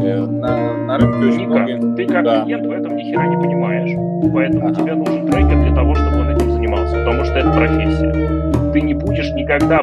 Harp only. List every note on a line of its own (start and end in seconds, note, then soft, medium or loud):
0.00 0.47 F4 loud
0.47 1.12 F4 medium
0.57 3.24 D#4 medium
1.13 3.65 F4 medium
5.42 5.94 A4 medium
5.50 8.02 F4 medium
5.95 6.76 A4 loud
6.76 7.00 A4 medium
6.94 7.17 A#4 medium
7.11 7.34 A4 medium
7.28 7.46 A#4 medium
7.40 7.59 A4 medium
7.53 7.73 A#4 medium
7.67 7.92 A4 medium
7.86 8.14 A#4 medium
8.14 8.28 A#4 medium
8.28 9.78 A4 medium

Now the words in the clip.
Э, на, на рынке очень Никак. много... Ты как да. клиент в этом ни хера не понимаешь, поэтому ага. тебе нужен трекер для того, чтобы он этим занимался, потому что это профессия ты не будешь никогда